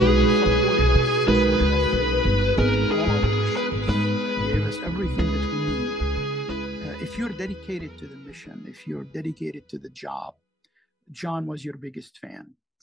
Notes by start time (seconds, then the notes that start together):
Already playing: B1 G#3 D#4 F#4 G#4 B4
0.46 B1
0.78 B1
0.95 B2
1.27 B1 G#3 D#4 F#4 A#4 B4
1.34 B4
1.60 C#2
1.92 B1
2.25 G1
2.57 G#1 G#3 B3 D#4 G#4 A#4
2.92 G#4
3.06 G#2
3.23 G#2 G#4
3.57 B4
3.72 G#1
3.87 G#2 G#3 B3 D#4 B4
4.37 G#1
4.53 G#2
4.86 C#2
5.02 C2
5.18 C#2 G#3 C#4 E4 G#4 B4
5.67 C#2
6.00 C#2
6.16 C#3
6.48 C#2 G#3 C#4 E4 B4
6.81 D#2
7.14 C#2
7.47 D#2
7.79 E2 F#3 B3 E4 G#4 A#4
8.28 E3 G#4
8.44 E3 G#4
8.78 B4
8.93 E2
9.09 F#2 F#3 B3 E4 G#4
9.26 F#1
9.59 E2
9.75 B1
10.07 D#2
10.24 E2